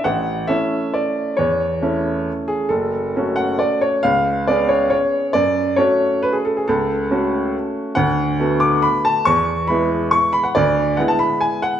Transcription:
<<
  \new Staff \with { instrumentName = "Upright piano" } { \time 3/4 \key a \major \tempo 4 = 137 fis''4 e''4 d''4 | cis''2 r8 gis'8 | a'4. fis''8 d''8 cis''8 | eis''4 d''8 cis''8 cis''4 |
d''4 cis''4 b'16 gis'16 a'16 gis'16 | a'2 r4 | fis''4. d'''8 b''8 a''8 | cis'''4 b''4 cis'''8 b''16 fis''16 |
d''4 fis''16 a''16 b''8 gis''8 fis''8 | }
  \new Staff \with { instrumentName = "Upright piano" } { \time 3/4 \key a \major a,,4 <a cis' e'>2 | e,4 <a cis' e'>2 | fis,,4 <a cis' fis'>2 | cis,4 <b cis' gis'>2 |
fis,4 <a cis' fis'>2 | cis,4 <a cis' fis'>2 | d,4 <a b fis'>2 | e,4 <gis b e'>2 |
d,4 <gis b e'>2 | }
>>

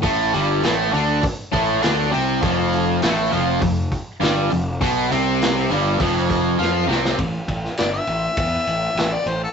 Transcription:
<<
  \new Staff \with { instrumentName = "Harmonica" } { \time 4/4 \key a \minor \tempo 4 = 101 r1 | r1 | r1 | r4 d''16 e''2 d''16 c''16 a'16 | }
  \new Staff \with { instrumentName = "Distorted electric guitar" } { \clef bass \time 4/4 \key a \minor <a, a>8 <g, g>8 <a, a>8 <d d'>8 r8 <a, a>8 <d d'>8 <c c'>8 | <f, f>4 <a, a>8 <f, f>8 f,8 r8 <g, g>8 f,8 | <b, b>8 <c c'>4 <g, g>8 <f, f>4 <f f'>8 <c c'>8 | r1 | }
  \new Staff \with { instrumentName = "Picked electric bass" } { \clef bass \time 4/4 \key a \minor a,,8 g,,8 a,,8 d,8 r8 a,,8 d,8 c,8 | f,,4 a,,8 f,,8 f,,8 r8 g,,8 f,,8 | b,,8 c,4 g,,8 f,,4 f,8 c,8 | a,,8 a,,8 g,,8 a,,8 e,8 a,,8 a,,8 a,,8 | }
  \new DrumStaff \with { instrumentName = "Drums" } \drummode { \time 4/4 <hho bd>8 hho8 <hho sn>8 hho8 <hho bd>8 <hho bd>8 <hho sn>8 hho8 | <hho bd>8 hho8 <hho sn>8 hho8 <hho bd>8 <hho bd>8 <hho sn>8 hho8 | <hho bd>8 hho8 <hho sn>8 hho8 <hho bd>8 <hho bd>8 sn8 sn16 sn16 | <bd cymr>8 <bd cymr>16 sn16 <cymr sn>8 cymr8 <bd cymr>8 cymr8 <cymr sn>8 cymr8 | }
>>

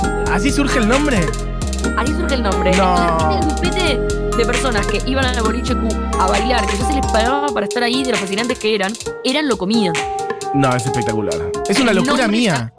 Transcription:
<<
  \new Staff \with { instrumentName = "Synth bell" } { \time 4/4 \key f \minor \tempo 4 = 133 f'''4. ees'''2~ ees'''8 | f'''4. ees'''4 f'''4. | f'''4. ees'''2~ ees'''8 | e'''4. des'''4 c'''4 bes''8 |
r1 | r1 | r1 | }
  \new Staff \with { instrumentName = "String section" } { \time 4/4 \key f \minor << { <aes' f''>1 | <bes' g''>1 | <aes' f''>1 | <bes' g''>1 |
r1 | r1 | r1 | } \\ { ees''1~ | ees''1~ | ees''1 | e''1 |
r1 | r1 | r1 | } >> }
  \new Staff \with { instrumentName = "Guzheng" } { \time 4/4 \key f \minor aes'4. f'8 c''8 c''4. | bes'4. aes'8 g'8 bes'8 g'4 | aes'4. f'8 c''8 c''4. | bes'4. aes'8 g'8 bes'8 g'8 g'8 |
aes'4. f'8 c''8 c''4. | bes'4. aes'8 g'8 bes'8 g'4 | aes'4. f'8 c''8 c''4. | }
  \new Staff \with { instrumentName = "Grand piano" } { \time 4/4 \key f \minor <f aes c' ees'>1 | <g bes c' ees'>2~ <g bes c' ees'>8 <g bes c' ees'>4. | <f aes c' ees'>1 | <g bes c' e'>1 |
r1 | r1 | r1 | }
  \new Staff \with { instrumentName = "808-style bass" } { \clef bass \time 4/4 \key f \minor f,,8 f,,8 f,,4. f,,4 c,8~ | c,8 c,4.~ c,16 bes,,8. ees,8 c,8 | f,,8 f,,8 f,,4. ees,,8. f,16 c,8~ | c,8 c,4~ c,16 bes,,8~ bes,,32 c,8~ c,32 c,8 c,8 |
r1 | r1 | r1 | }
  \new DrumStaff \with { instrumentName = "Drums" } \drummode { \time 4/4 hh8 hh8 hh8 hh16 hh16 <hc hh>32 hh32 hh32 hh32 hh32 hh32 <hh ss>32 hh32 hh8 hh32 hh32 hh32 hh32 | hh8 hh8 hh8 hh8 <hc hh>8 hh16 ss16 \tuplet 3/2 { hh16 r16 r16 hh16 hh16 hh16 } | \tuplet 3/2 { hh16 hh16 hh16 hh16 r16 r16 } hh8 hh16 hh16 <hc hh>32 hh32 hh32 hh32 hh32 hh32 <hh ss>32 hh32 hh8 hh32 hh32 hh32 hh32 | hh8 hh8 \tuplet 3/2 { hh16 r16 r16 hh16 hh16 hh16 } <hc hh>8 hh32 hh32 <hc hh ss>32 hh32 hh16 hh16 <hh hho>32 hh32 hh32 hh32 |
hh8 hh8 hh8 hh16 hh16 <hc hh>32 hh32 hh32 hh32 hh32 hh32 <hh ss>32 hh32 hh8 hh32 hh32 hh32 hh32 | hh8 hh8 hh8 hh8 <hc hh>8 hh16 ss16 \tuplet 3/2 { hh16 r16 r16 hh16 hh16 hh16 } | \tuplet 3/2 { hh16 hh16 hh16 hh16 r16 r16 } hh8 hh16 hh16 <hc hh>32 hh32 hh32 hh32 hh32 hh32 <hh ss>32 hh32 hh8 hh32 hh32 hh16 | }
>>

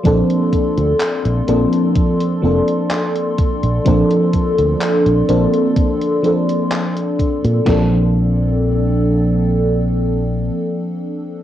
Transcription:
<<
  \new Staff \with { instrumentName = "Ambient pad" } { \time 4/4 \key bes \major \tempo 4 = 63 <a' d'' c'''>1~ | <a' d'' c'''>1 | <c' a' d''>1 | }
  \new Staff \with { instrumentName = "FM electric piano" } { \time 4/4 \key bes \major <f bes c' d' a'>4. <f bes c' d' a'>4 <f bes c' d' a'>4. | <f bes c' d' a'>4. <f bes c' d' a'>4 <f bes c' d' a'>4. | <f bes c' d' a'>1 | }
  \new Staff \with { instrumentName = "Fingered electric bass" } { \clef bass \time 4/4 \key bes \major bes,,16 r8 d,16 r16 bes,,16 bes,,16 r8. f,,16 r4 bes,,16 | bes,,16 r8 d,16 r16 bes,,16 bes,,16 r2 bes,16 | bes,,2. r4 | }
  \new DrumStaff \with { instrumentName = "Drums" } \drummode { \time 4/4 <hh bd>16 hh16 <hh bd>16 hh16 <hc hh>16 hh16 hh16 hh16 <hh bd>16 hh8 hh16 <hc hh>16 hh16 <hh bd>16 hh16 | <hh bd>16 hh16 <hh bd>16 hh16 <hc hh>16 hh16 hh16 hh16 <hh bd>16 hh16 hh16 hh16 <hc hh>16 hh16 <hh bd>16 hh16 | <hc bd sn>4 r4 r4 r4 | }
>>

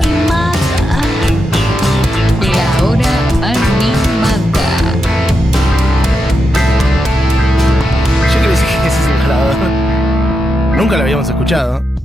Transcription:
<<
  \new Staff \with { instrumentName = "Overdriven electric guitar" } { \clef bass \time 4/4 \key a \minor \tempo 4 = 120 <a, e a>8 <a, e>8 <c g c'>8 <a, e>8 <a, e a>8 <a, e>8 <g, d g>4 | <a, e a>8 <a, e>8 <a e' a'>8 <a, e>8 <d a d'>8 <a, e>8 <a, e a>4 | <a, e a>8 <a, e>8 <c g c'>8 <a, e>8 <a, e a>8 <a, e>8 <g, d g>4 | <a, e a>8 <a, e>8 <a e' a'>8 <d a d'>8 <a e' a'>4. <a, e a>8 |
<a, e a>1~ | <a, e a>1 | }
  \new Staff \with { instrumentName = "Picked electric bass" } { \clef bass \time 4/4 \key a \minor a,,8 a,,8 c,8 a,,8 a,,8 a,,8 g,,4 | a,,8 a,,8 a,8 a,,8 d,8 a,,8 a,,4 | a,,8 a,,8 c,8 a,,8 a,,8 a,,8 g,,4 | a,,8 a,,8 a,8 d,8 a,4. a,,8 |
a,,1~ | a,,1 | }
  \new DrumStaff \with { instrumentName = "Drums" } \drummode { \time 4/4 <bd cymr>8 <bd cymr>8 <cymr sn>8 <bd cymr>8 <bd cymr>8 <bd cymr>8 <cymr sn>8 cymr8 | <bd cymr>8 <bd cymr>8 <cymr sn>8 <bd cymr>8 <bd cymr>8 <bd cymr>8 <cymr sn>8 cymr8 | <bd cymr>8 <bd cymr>8 <cymr sn>8 <bd cymr>8 <bd cymr>8 <bd cymr>8 <cymr sn>8 cymr8 | <bd cymr>8 <bd cymr>8 <cymr sn>8 <bd cymr>8 <bd cymr>8 cymr8 sn16 tommh16 toml16 tomfh16 |
<cymc bd>4 r4 r4 r4 | r4 r4 r4 r4 | }
>>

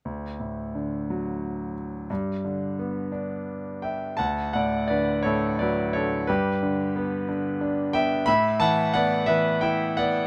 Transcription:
<<
  \new Staff \with { instrumentName = "Grand piano" } { \time 6/8 \key d \major \tempo 4. = 59 r2. | r2 r8 <e'' g''>8 | <fis'' a''>8 <d'' fis''>8 <b' d''>8 <a' cis''>8 <b' d''>8 <a' cis''>8 | <g' b'>2~ <g' b'>8 <e'' g''>8 |
<e'' b''>8 <fis'' a''>8 <d'' fis''>8 <b' e''>8 <e'' g''>8 <d'' fis''>8 | }
  \new Staff \with { instrumentName = "Grand piano" } { \clef bass \time 6/8 \key d \major d,8 a,8 d8 fis4. | g,8 d8 b8 d'4. | d,8 a,8 d8 a,8 fis8 d8 | g,8 d8 b8 d8 d'8 b8 |
a,8 e8 b8 e8 e'8 b8 | }
>>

